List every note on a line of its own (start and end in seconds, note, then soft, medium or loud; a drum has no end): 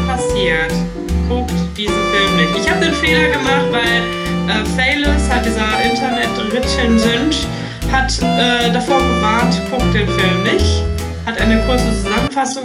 0.00 0.14 D2 medium
0.00 0.17 F3 medium
0.00 0.16 D5 medium
0.16 0.67 D3 medium
0.16 0.66 B4 medium
0.29 0.93 G1 medium
0.29 0.52 D3 medium
0.29 0.52 F3 medium
0.29 0.52 B3 medium
0.29 0.53 D4 medium
0.29 0.53 G4 medium
0.29 kick soft
0.29 ride medium
0.69 0.81 D3 medium
0.69 0.81 F3 medium
0.69 0.82 B3 medium
0.69 0.81 D4 medium
0.69 0.82 G4 medium
0.69 kick soft
0.69 hi-hat pedal medium
0.69 ride medium
0.95 1.45 F3 medium
0.95 1.46 G3 medium
0.95 1.46 B3 medium
0.95 1.46 D4 medium
0.95 1.46 F4 medium
1.08 1.72 D2 medium
1.08 1.31 D3 medium
1.08 1.31 F3 medium
1.08 1.31 B3 medium
1.08 1.32 D4 medium
1.08 1.32 G4 medium
1.08 kick soft
1.08 ride medium
1.48 1.60 D3 medium
1.48 1.60 F3 medium
1.48 1.61 B3 medium
1.48 1.61 D4 medium
1.48 1.61 G4 medium
1.48 kick soft
1.48 hi-hat pedal medium
1.48 ride medium
1.75 ride soft
1.86 2.51 G1 medium
1.86 2.11 D3 medium
1.86 2.53 F3 medium
1.86 2.11 F3 medium
1.86 2.11 B3 medium
1.86 2.11 D4 medium
1.86 2.11 G4 medium
1.86 2.55 D5 loud
1.86 kick soft
1.86 ride medium
2.14 2.64 F3 medium
2.14 2.64 G3 medium
2.14 2.65 B3 medium
2.14 2.65 D4 medium
2.14 2.65 F4 medium
2.27 2.39 D3 medium
2.27 2.39 F3 medium
2.27 2.39 B3 medium
2.27 2.40 D4 medium
2.27 2.40 G4 medium
2.27 kick soft
2.27 hi-hat pedal medium
2.27 ride medium
2.53 2.92 G3 medium
2.53 2.93 E5 loud
2.53 ride soft
2.67 3.30 D2 medium
2.67 2.90 D3 medium
2.67 2.90 F3 medium
2.67 2.90 B3 medium
2.67 2.90 D4 medium
2.67 2.90 G4 medium
2.67 kick soft
2.67 ride medium
2.92 3.06 F3 medium
2.92 3.05 D5 loud
3.05 3.32 D3 medium
3.05 3.19 D3 medium
3.05 3.19 F3 medium
3.05 3.19 B3 medium
3.05 3.19 D4 medium
3.05 3.19 G4 medium
3.05 3.33 B4 medium
3.05 kick soft
3.05 hi-hat pedal medium
3.05 ride medium
3.31 3.44 C3 medium
3.31 3.46 A4 medium
3.31 ride soft
3.44 4.09 G1 medium
3.44 3.69 D3 medium
3.44 3.69 F3 medium
3.44 3.69 B3 medium
3.44 3.69 D4 medium
3.44 3.69 G4 medium
3.44 3.70 B4 medium
3.44 kick soft
3.44 ride medium
3.70 3.75 D3 medium
3.70 3.84 F3 medium
3.70 3.84 G3 medium
3.70 3.84 B3 medium
3.70 3.84 D4 medium
3.70 3.85 F4 medium
3.70 3.77 B4 medium
3.84 3.98 D3 medium
3.84 4.60 F3 medium
3.84 3.98 F3 medium
3.84 3.98 B3 medium
3.84 3.98 D4 medium
3.84 3.98 G4 medium
3.84 4.60 D5 medium
3.84 kick soft
3.84 hi-hat pedal medium
3.84 ride medium
4.12 ride soft
4.25 4.89 D2 medium
4.25 4.48 D3 medium
4.25 4.48 F3 medium
4.25 4.48 B3 medium
4.25 4.48 D4 medium
4.25 4.49 G4 medium
4.25 kick soft
4.25 ride medium
4.52 4.64 F3 medium
4.52 4.64 G3 medium
4.52 4.64 B3 medium
4.52 4.64 D4 medium
4.52 4.64 F4 medium
4.65 4.77 D3 medium
4.65 4.77 F3 medium
4.65 4.77 B3 medium
4.65 4.77 D4 medium
4.65 4.78 G4 medium
4.65 kick soft
4.65 hi-hat pedal medium
4.65 ride medium
4.92 ride soft
5.04 5.68 C2 medium
5.04 5.27 C3 medium
5.04 5.28 E3 medium
5.04 5.28 G3 medium
5.04 5.27 G3 medium
5.04 5.68 G3 medium
5.04 5.28 A#3 medium
5.04 5.27 A#3 medium
5.04 5.28 C4 medium
5.04 5.28 E4 medium
5.04 5.28 G4 medium
5.04 5.67 E5 loud
5.04 kick soft
5.04 ride medium
5.31 snare medium
5.31 ride soft
5.43 5.56 C3 medium
5.43 5.56 G3 medium
5.43 5.56 A#3 medium
5.43 5.56 E4 medium
5.43 5.56 G4 medium
5.43 kick soft
5.43 hi-hat pedal medium
5.43 ride medium
5.57 snare soft
5.70 6.08 A#3 medium
5.70 6.08 G5 loud
5.70 snare soft
5.70 ride soft
5.83 6.47 G1 medium
5.83 6.07 C3 medium
5.83 6.07 G3 medium
5.83 6.07 A#3 medium
5.83 6.07 E4 medium
5.83 6.07 G4 medium
5.83 kick soft
5.83 ride medium
6.11 6.24 A3 medium
6.11 6.25 F5 medium
6.23 6.35 C3 medium
6.23 6.35 G3 medium
6.23 6.50 G3 medium
6.23 6.35 A#3 medium
6.23 6.36 E4 medium
6.23 6.36 G4 medium
6.23 6.52 D5 medium
6.23 kick soft
6.23 hi-hat pedal medium
6.23 ride medium
6.50 6.63 E3 medium
6.50 6.65 C5 medium
6.50 ride soft
6.63 6.94 C#2 medium
6.63 6.85 C#3 medium
6.63 6.86 E3 medium
6.63 6.89 G3 medium
6.63 6.86 A#3 medium
6.63 6.86 C#4 medium
6.63 6.86 G4 medium
6.63 6.89 C#5 medium
6.63 kick soft
6.63 ride medium
6.89 7.04 F#3 medium
6.89 7.04 C#5 medium
7.02 7.36 C2 medium
7.02 7.14 C#3 medium
7.02 7.14 E3 medium
7.02 7.14 A#3 medium
7.02 7.82 A#3 medium
7.02 7.15 C#4 medium
7.02 7.15 G4 medium
7.02 7.81 E5 medium
7.02 kick soft
7.02 hi-hat pedal medium
7.02 ride medium
7.29 7.40 E3 medium
7.29 7.41 G3 medium
7.29 7.41 A#3 medium
7.29 7.41 C#4 medium
7.29 7.41 E4 medium
7.42 7.76 A#1 medium
7.42 7.64 C#3 medium
7.42 7.65 E3 medium
7.42 7.65 A#3 medium
7.42 7.65 C#4 medium
7.42 7.65 G4 medium
7.42 kick soft
7.42 ride medium
7.81 8.15 A1 medium
7.81 7.94 C#3 medium
7.81 7.94 E3 medium
7.81 7.94 A#3 medium
7.81 7.94 C#4 medium
7.81 7.94 G4 medium
7.81 kick soft
7.81 hi-hat pedal medium
7.81 ride medium
8.21 8.84 G1 medium
8.21 8.43 D3 medium
8.21 8.43 F3 medium
8.21 8.44 B3 medium
8.21 8.58 B3 medium
8.21 8.44 D4 medium
8.21 8.44 G4 medium
8.21 8.58 F5 loud
8.21 kick soft
8.21 ride medium
8.60 8.72 D3 medium
8.60 8.73 F3 medium
8.60 8.73 B3 medium
8.60 8.73 D4 medium
8.60 8.73 G4 medium
8.60 kick soft
8.60 hi-hat pedal medium
8.60 ride medium
8.87 8.99 F3 medium
8.87 9.36 F3 medium
8.87 8.99 G3 medium
8.87 8.99 B3 medium
8.87 8.99 D4 medium
8.87 8.99 F4 medium
8.87 9.43 D5 loud
8.87 ride soft
8.99 9.63 D2 medium
8.99 9.22 D3 medium
8.99 9.22 F3 medium
8.99 9.23 B3 medium
8.99 9.23 D4 medium
8.99 9.23 G4 medium
8.99 kick soft
8.99 ride medium
9.39 9.52 D3 medium
9.39 9.52 F3 medium
9.39 9.80 G3 medium
9.39 9.52 B3 medium
9.39 9.52 D4 medium
9.39 9.52 G4 medium
9.39 9.79 E5 loud
9.39 kick soft
9.39 hi-hat pedal medium
9.39 ride medium
9.66 ride soft
9.79 10.43 B1 loud
9.79 10.02 B2 medium
9.79 10.02 F3 medium
9.79 9.89 F3 medium
9.79 10.02 A3 medium
9.79 10.02 D4 medium
9.79 10.02 A4 medium
9.79 9.91 D5 medium
9.79 kick soft
9.79 ride medium
10.07 10.43 F3 medium
10.07 10.48 D5 loud
10.19 10.31 B2 medium
10.19 10.31 F3 medium
10.19 10.31 A3 medium
10.19 10.31 D4 medium
10.19 10.31 A4 medium
10.19 kick soft
10.19 hi-hat pedal medium
10.19 ride medium
10.45 10.57 F3 medium
10.45 10.57 G#3 medium
10.45 11.00 G#3 medium
10.45 10.57 B3 medium
10.45 10.57 D4 medium
10.45 10.57 E4 medium
10.45 10.99 E5 medium
10.45 ride soft
10.59 11.22 E2 medium
10.59 10.81 E3 medium
10.59 10.82 B3 medium
10.59 10.82 D4 medium
10.59 10.82 G#4 medium
10.59 kick soft
10.59 ride medium
10.85 kick soft
10.98 11.11 E3 medium
10.98 11.11 B3 medium
10.98 11.11 D4 medium
10.98 11.11 G#4 medium
10.98 kick soft
10.98 hi-hat pedal medium
10.98 ride medium
11.38 12.02 A1 medium
11.38 11.61 E3 medium
11.38 11.61 G3 medium
11.38 12.01 G3 loud
11.38 11.61 C4 medium
11.38 11.61 E4 medium
11.38 11.61 A4 medium
11.38 12.00 E5 loud
11.38 kick soft
11.38 ride medium
11.78 11.90 E3 medium
11.78 12.28 G3 medium
11.78 11.90 G3 medium
11.78 12.28 A3 medium
11.78 12.28 C4 medium
11.78 11.90 C4 medium
11.78 12.28 E4 medium
11.78 11.90 E4 medium
11.78 12.28 G4 medium
11.78 11.90 A4 medium
11.78 kick soft
11.78 hi-hat pedal medium
11.78 ride medium
12.05 12.28 G3 medium
12.05 12.28 D5 loud
12.17 12.28 B1 medium
12.17 12.28 E3 medium
12.17 12.28 G3 medium
12.17 12.28 C4 medium
12.17 12.28 E4 medium
12.17 12.28 A4 medium
12.17 kick soft
12.17 ride medium